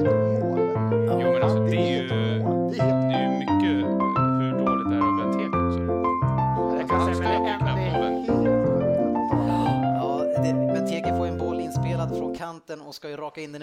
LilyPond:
<<
  \new Staff \with { instrumentName = "Grand piano" } { \time 2/4 \key f \major \tempo 4 = 87 c''8. a'8 bes'8 c''16~ | c''4. r8 | e''8 g''8 bes''8. c'''16 | e'''8. d'''8 c'''8. |
d'''8. c'''8 a''8. | c'''8 a''4 g''8 | bes'16 c''8 d''8 a''16 bes''16 a''16 | g''16 f''8 d''16 e''16 d''16 e''8 |
f''2 | }
  \new Staff \with { instrumentName = "Grand piano" } { \time 2/4 \key f \major a,8 <f c' f'>8 a,8 <f c' f'>8 | a,8 <f c' f'>8 a,8 <f c' f'>8 | c8 <g c' e'>8 g,8 <g c' e'>8 | c8 <g c' e'>8 g,8 <g c' e'>8 |
f,8 <a c' f'>8 c,8 <a c' f'>8 | f,8 <a c' f'>8 c,8 <a c' f'>8 | <bes,, bes,>8 <f,, f,>8 <bes d' f'>8 <bes,, bes,>8 | c8 <a c' f'>8 c8 <g c' g'>8 |
f,8 <a c' f'>8 c,8 <a c' f'>8 | }
>>